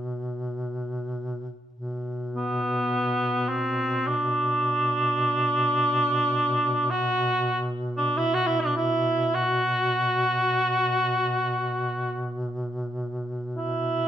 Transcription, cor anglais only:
0, 0, Header, 1, 2, 480
1, 0, Start_track
1, 0, Tempo, 500000
1, 13510, End_track
2, 0, Start_track
2, 0, Title_t, "Cor anglais"
2, 0, Program_c, 0, 69
2, 2267, Note_on_c, 0, 59, 58
2, 3347, Note_on_c, 0, 60, 57
2, 3361, Note_off_c, 0, 59, 0
2, 3910, Note_on_c, 0, 62, 77
2, 3924, Note_off_c, 0, 60, 0
2, 6627, Note_on_c, 0, 66, 78
2, 6641, Note_off_c, 0, 62, 0
2, 7358, Note_off_c, 0, 66, 0
2, 7653, Note_on_c, 0, 62, 61
2, 7848, Note_on_c, 0, 64, 66
2, 7862, Note_off_c, 0, 62, 0
2, 8007, Note_on_c, 0, 66, 74
2, 8021, Note_off_c, 0, 64, 0
2, 8127, Note_on_c, 0, 64, 71
2, 8141, Note_off_c, 0, 66, 0
2, 8261, Note_on_c, 0, 62, 65
2, 8275, Note_off_c, 0, 64, 0
2, 8400, Note_off_c, 0, 62, 0
2, 8411, Note_on_c, 0, 64, 66
2, 8971, Note_on_c, 0, 66, 77
2, 8985, Note_off_c, 0, 64, 0
2, 11950, Note_off_c, 0, 66, 0
2, 13030, Note_on_c, 0, 64, 67
2, 13510, Note_off_c, 0, 64, 0
2, 13510, End_track
0, 0, End_of_file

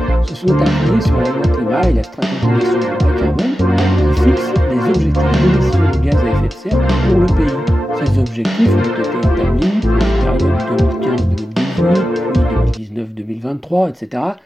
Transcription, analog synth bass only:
0, 0, Header, 1, 2, 480
1, 0, Start_track
1, 0, Tempo, 779221
1, 1848, Time_signature, 4, 2, 24, 8
1, 7871, End_track
2, 0, Start_track
2, 0, Title_t, "Analog synth bass"
2, 0, Program_c, 0, 38
2, 52, Note_on_c, 0, 34, 103
2, 142, Note_off_c, 0, 34, 0
2, 291, Note_on_c, 0, 38, 92
2, 532, Note_on_c, 0, 34, 112
2, 541, Note_off_c, 0, 38, 0
2, 622, Note_off_c, 0, 34, 0
2, 649, Note_on_c, 0, 34, 85
2, 746, Note_off_c, 0, 34, 0
2, 1128, Note_on_c, 0, 34, 85
2, 1225, Note_off_c, 0, 34, 0
2, 1492, Note_on_c, 0, 46, 92
2, 1582, Note_off_c, 0, 46, 0
2, 1850, Note_on_c, 0, 38, 44
2, 1949, Note_off_c, 0, 38, 0
2, 1973, Note_on_c, 0, 38, 101
2, 2063, Note_off_c, 0, 38, 0
2, 2212, Note_on_c, 0, 42, 85
2, 2452, Note_on_c, 0, 38, 115
2, 2461, Note_off_c, 0, 42, 0
2, 2542, Note_off_c, 0, 38, 0
2, 2565, Note_on_c, 0, 38, 91
2, 2664, Note_off_c, 0, 38, 0
2, 3050, Note_on_c, 0, 38, 86
2, 3414, Note_on_c, 0, 36, 105
2, 3423, Note_off_c, 0, 38, 0
2, 3503, Note_off_c, 0, 36, 0
2, 3531, Note_on_c, 0, 42, 81
2, 3627, Note_off_c, 0, 42, 0
2, 3655, Note_on_c, 0, 26, 85
2, 3744, Note_off_c, 0, 26, 0
2, 3771, Note_on_c, 0, 31, 43
2, 3869, Note_off_c, 0, 31, 0
2, 3895, Note_on_c, 0, 31, 97
2, 3983, Note_off_c, 0, 31, 0
2, 4135, Note_on_c, 0, 36, 89
2, 4375, Note_on_c, 0, 31, 113
2, 4384, Note_off_c, 0, 36, 0
2, 4463, Note_off_c, 0, 31, 0
2, 4490, Note_on_c, 0, 31, 84
2, 4586, Note_off_c, 0, 31, 0
2, 4971, Note_on_c, 0, 31, 88
2, 5067, Note_off_c, 0, 31, 0
2, 5334, Note_on_c, 0, 43, 90
2, 5423, Note_off_c, 0, 43, 0
2, 5691, Note_on_c, 0, 29, 44
2, 5789, Note_off_c, 0, 29, 0
2, 5813, Note_on_c, 0, 29, 100
2, 5903, Note_off_c, 0, 29, 0
2, 6056, Note_on_c, 0, 33, 88
2, 6296, Note_on_c, 0, 29, 114
2, 6305, Note_off_c, 0, 33, 0
2, 6384, Note_off_c, 0, 29, 0
2, 6410, Note_on_c, 0, 29, 86
2, 6506, Note_off_c, 0, 29, 0
2, 6892, Note_on_c, 0, 29, 84
2, 6987, Note_off_c, 0, 29, 0
2, 7256, Note_on_c, 0, 41, 93
2, 7344, Note_off_c, 0, 41, 0
2, 7610, Note_on_c, 0, 34, 43
2, 7709, Note_off_c, 0, 34, 0
2, 7735, Note_on_c, 0, 34, 100
2, 7824, Note_off_c, 0, 34, 0
2, 7871, End_track
0, 0, End_of_file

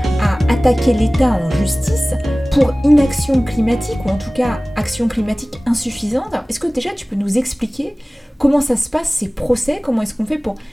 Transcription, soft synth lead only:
0, 0, Header, 1, 2, 480
1, 0, Start_track
1, 0, Tempo, 732601
1, 267, Time_signature, 4, 2, 24, 8
1, 6449, End_track
2, 0, Start_track
2, 0, Title_t, "Soft synth lead"
2, 0, Program_c, 0, 80
2, 0, Note_on_c, 0, 78, 114
2, 277, Note_off_c, 0, 78, 0
2, 289, Note_on_c, 0, 77, 99
2, 732, Note_off_c, 0, 77, 0
2, 766, Note_on_c, 0, 75, 97
2, 1171, Note_off_c, 0, 75, 0
2, 1203, Note_on_c, 0, 74, 76
2, 1250, Note_on_c, 0, 75, 111
2, 1260, Note_off_c, 0, 74, 0
2, 1491, Note_on_c, 0, 73, 106
2, 1501, Note_off_c, 0, 75, 0
2, 1729, Note_on_c, 0, 80, 110
2, 1739, Note_off_c, 0, 73, 0
2, 2210, Note_on_c, 0, 78, 105
2, 2220, Note_off_c, 0, 80, 0
2, 2679, Note_off_c, 0, 78, 0
2, 2687, Note_on_c, 0, 75, 112
2, 3165, Note_on_c, 0, 72, 100
2, 3175, Note_off_c, 0, 75, 0
2, 3404, Note_on_c, 0, 68, 88
2, 3414, Note_off_c, 0, 72, 0
2, 3642, Note_on_c, 0, 77, 109
2, 3652, Note_off_c, 0, 68, 0
2, 4116, Note_off_c, 0, 77, 0
2, 4124, Note_on_c, 0, 75, 97
2, 4841, Note_on_c, 0, 73, 84
2, 4851, Note_off_c, 0, 75, 0
2, 5795, Note_off_c, 0, 73, 0
2, 6449, End_track
0, 0, End_of_file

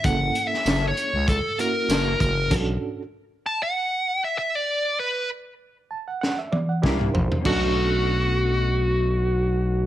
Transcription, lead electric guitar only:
0, 0, Header, 1, 2, 480
1, 0, Start_track
1, 0, Key_signature, 2, "minor"
1, 0, Tempo, 617284
1, 33, Time_signature, 4, 2, 24, 8
1, 7669, End_track
2, 0, Start_track
2, 0, Title_t, "Lead electric guitar"
2, 0, Program_c, 0, 29
2, 40, Note_on_c, 0, 78, 100
2, 366, Note_off_c, 0, 78, 0
2, 366, Note_on_c, 0, 76, 96
2, 657, Note_off_c, 0, 76, 0
2, 685, Note_on_c, 0, 73, 88
2, 977, Note_off_c, 0, 73, 0
2, 1003, Note_on_c, 0, 69, 88
2, 1222, Note_off_c, 0, 69, 0
2, 1248, Note_on_c, 0, 70, 95
2, 1710, Note_off_c, 0, 70, 0
2, 1719, Note_on_c, 0, 70, 92
2, 1963, Note_off_c, 0, 70, 0
2, 2693, Note_on_c, 0, 81, 95
2, 2812, Note_off_c, 0, 81, 0
2, 2823, Note_on_c, 0, 78, 93
2, 3280, Note_off_c, 0, 78, 0
2, 3299, Note_on_c, 0, 76, 81
2, 3397, Note_off_c, 0, 76, 0
2, 3408, Note_on_c, 0, 76, 91
2, 3540, Note_off_c, 0, 76, 0
2, 3540, Note_on_c, 0, 74, 84
2, 3870, Note_off_c, 0, 74, 0
2, 3883, Note_on_c, 0, 71, 103
2, 4111, Note_off_c, 0, 71, 0
2, 5802, Note_on_c, 0, 66, 80
2, 7669, Note_off_c, 0, 66, 0
2, 7669, End_track
0, 0, End_of_file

